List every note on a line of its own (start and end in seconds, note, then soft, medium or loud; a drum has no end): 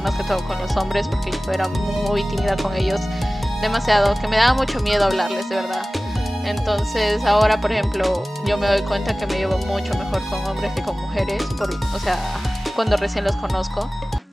0.00 1.70 D#3 medium
0.00 4.94 D#3 medium
0.00 1.71 A#3 medium
0.00 1.72 D#4 medium
0.00 1.73 F#4 medium
0.00 8.42 D#5 medium
0.00 downlifter medium
0.07 0.68 D#1 loud
0.07 0.47 G#5 loud
0.07 0.26 A#5 loud
0.07 kick loud
0.07 closed hi-hat medium
0.28 0.47 B5 medium
0.39 closed hi-hat medium
0.49 0.89 F#5 medium
0.49 0.68 A#5 medium
0.60 cross-stick medium
0.70 1.03 D#1 loud
0.70 0.89 G#5 medium
0.70 kick loud
0.70 closed hi-hat medium
0.80 closed hi-hat medium
0.91 1.10 A#5 loud
1.01 1.11 A#2 loud
1.12 1.45 D#1 loud
1.12 1.31 B5 medium
1.12 kick loud
1.22 closed hi-hat medium
1.33 1.72 B5 medium
1.33 snare loud
1.33 clap loud
1.43 1.73 F#2 loud
1.43 closed hi-hat medium
1.54 1.74 A#5 medium
1.54 closed hi-hat medium
1.64 closed hi-hat medium
1.72 1.95 D#1 loud
1.72 5.05 D#3 medium
1.72 5.07 F3 medium
1.72 5.06 A#3 medium
1.72 2.14 D#5 loud
1.72 1.94 A#5 loud
1.72 kick loud
1.72 closed hi-hat medium
1.78 5.08 G#4 medium
1.96 2.36 D#1 loud
1.96 2.15 B5 medium
2.06 closed hi-hat medium
2.17 2.56 F5 medium
2.17 2.36 A#5 medium
2.38 2.71 D#1 loud
2.38 2.57 F#5 medium
2.38 kick loud
2.38 closed hi-hat medium
2.48 closed hi-hat medium
2.59 3.39 F#5 loud
2.59 2.78 A#5 medium
2.59 snare loud
2.59 clap medium
2.69 2.79 D#2 loud
2.80 3.20 A#1 loud
2.80 3.19 F#5 medium
2.80 kick loud
2.90 closed hi-hat medium
3.22 3.42 D#1 loud
3.22 3.41 G#5 medium
3.22 kick loud
3.22 closed hi-hat medium
3.43 4.03 D#1 loud
3.43 3.82 G#5 loud
3.43 3.62 A#5 loud
3.43 kick loud
3.43 closed hi-hat medium
3.64 3.83 B5 medium
3.74 closed hi-hat medium
3.85 4.24 F#5 medium
3.85 4.04 A#5 loud
3.95 cross-stick medium
4.06 4.39 D#1 loud
4.06 4.25 G#5 medium
4.06 kick medium
4.06 cross-stick loud
4.06 closed hi-hat medium
4.16 closed hi-hat medium
4.27 4.46 A#5 medium
4.37 4.47 F#1 loud
4.48 4.78 D#1 loud
4.48 4.67 B5 medium
4.48 kick loud
4.58 closed hi-hat medium
4.69 4.88 D#6 medium
4.69 snare loud
4.69 clap loud
4.79 5.09 D#1 loud
4.79 kick medium
4.79 closed hi-hat medium
4.86 5.09 F6 medium
4.86 closed hi-hat medium
4.93 closed hi-hat medium
5.00 snare medium
5.00 closed hi-hat medium
5.08 8.41 A#3 medium
5.08 8.43 A#3 medium
5.08 5.50 D#5 loud
5.08 8.43 D#5 medium
5.08 5.30 A#5 loud
5.08 closed hi-hat medium
5.32 5.51 B5 medium
5.42 closed hi-hat medium
5.53 5.92 F5 medium
5.53 5.72 A#5 medium
5.73 5.93 G#5 medium
5.73 closed hi-hat medium
5.84 closed hi-hat medium
5.94 6.06 A#2 loud
5.94 6.74 G#5 loud
5.94 6.14 A#5 medium
5.94 snare loud
5.94 clap medium
6.05 6.15 A#1 loud
6.15 6.56 F2 loud
6.15 6.55 F#5 medium
6.15 kick loud
6.26 closed hi-hat medium
6.57 6.78 F2 loud
6.57 6.77 G#5 medium
6.57 kick loud
6.57 closed hi-hat medium
6.78 7.39 A#1 loud
6.78 7.18 A#5 loud
6.78 6.98 A#5 loud
6.78 kick loud
6.78 closed hi-hat medium
7.00 7.19 B5 medium
7.10 closed hi-hat medium
7.20 7.60 G#5 medium
7.20 7.40 A#5 medium
7.31 cross-stick medium
7.41 7.74 A#1 loud
7.41 7.61 G#5 medium
7.41 kick loud
7.41 closed hi-hat medium
7.52 closed hi-hat medium
7.62 7.82 A#5 medium
7.73 7.83 F3 loud
7.83 8.16 A#1 loud
7.83 8.02 B5 medium
7.83 kick loud
7.94 closed hi-hat medium
8.04 8.44 B5 medium
8.04 snare loud
8.04 clap loud
8.15 8.45 D3 loud
8.15 closed hi-hat medium
8.25 8.45 A#5 medium
8.25 closed hi-hat medium
8.36 closed hi-hat medium
8.43 8.66 G#1 loud
8.43 11.76 G#3 medium
8.43 11.79 G#3 medium
8.43 11.79 D#4 medium
8.43 11.77 G#4 medium
8.43 11.79 B4 medium
8.43 11.78 B4 medium
8.43 8.86 D#5 loud
8.43 8.65 A#5 loud
8.43 kick loud
8.43 closed hi-hat medium
8.49 11.79 D#5 medium
8.67 9.07 G#1 loud
8.67 8.87 B5 medium
8.78 closed hi-hat medium
8.88 9.28 F5 medium
8.88 9.07 A#5 medium
9.09 9.42 G#1 loud
9.09 9.28 G#5 medium
9.09 kick loud
9.09 closed hi-hat medium
9.20 closed hi-hat medium
9.30 10.10 F#5 loud
9.30 9.49 B5 medium
9.30 snare loud
9.30 clap medium
9.41 9.51 G#2 loud
9.51 9.91 D#2 loud
9.51 9.91 F#5 medium
9.51 kick loud
9.62 closed hi-hat medium
9.93 10.13 G#1 loud
9.93 10.12 G#5 medium
9.93 kick loud
9.93 closed hi-hat medium
10.14 10.74 G#1 loud
10.14 10.54 G#5 loud
10.14 10.33 A#5 loud
10.14 kick loud
10.14 closed hi-hat medium
10.35 10.54 B5 medium
10.45 closed hi-hat medium
10.56 10.95 F#5 medium
10.56 10.76 A#5 medium
10.67 cross-stick medium
10.77 11.10 G#1 loud
10.77 10.96 G#5 medium
10.77 kick loud
10.77 cross-stick loud
10.77 closed hi-hat medium
10.87 closed hi-hat medium
10.98 11.17 A#5 medium
11.08 11.18 B1 loud
11.19 11.49 G#1 loud
11.19 11.38 B5 medium
11.19 kick loud
11.29 closed hi-hat medium
11.39 11.59 D#6 medium
11.39 snare loud
11.39 clap medium
11.50 11.81 G#1 loud
11.50 kick loud
11.50 closed hi-hat medium
11.57 11.80 F6 medium
11.57 closed hi-hat medium
11.64 closed hi-hat medium
11.71 snare medium
11.71 closed hi-hat medium
11.82 12.02 D#1 loud
11.82 12.01 A#5 loud
11.82 kick loud
11.82 closed hi-hat medium
11.82 downlifter medium
12.03 12.36 D#1 loud
12.03 12.22 B5 medium
12.13 closed hi-hat medium
12.24 12.43 A#5 medium
12.34 12.44 D#2 loud
12.45 12.65 D#1 loud
12.45 12.64 F#5 medium
12.45 kick medium
12.45 closed hi-hat medium
12.55 closed hi-hat medium
12.66 12.85 A#5 medium
12.66 snare loud
12.66 clap medium
12.87 13.27 A#1 loud
12.87 13.26 F#5 medium
12.87 kick loud
12.97 closed hi-hat medium
13.29 13.49 A#1 loud
13.29 13.48 G#5 medium
13.29 kick loud
13.29 closed hi-hat medium
13.50 14.10 D#1 loud
13.50 13.69 A#5 loud
13.50 kick loud
13.50 closed hi-hat medium
13.71 13.90 B5 medium
13.81 closed hi-hat medium
13.92 14.11 A#5 medium
14.02 cross-stick medium
14.12 14.18 D#1 loud
14.12 14.18 G#5 medium
14.12 kick medium
14.12 closed hi-hat medium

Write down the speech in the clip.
más que todo con los hombres, porque yo era muy tímida con ellos, demasiado, que me daba mucho miedo hablarles, de verdad. Entonces ahora, por ejemplo, yo me doy cuenta que me llevo mucho mejor con hombres que con mujeres, por, o sea, cuando recién los conozco.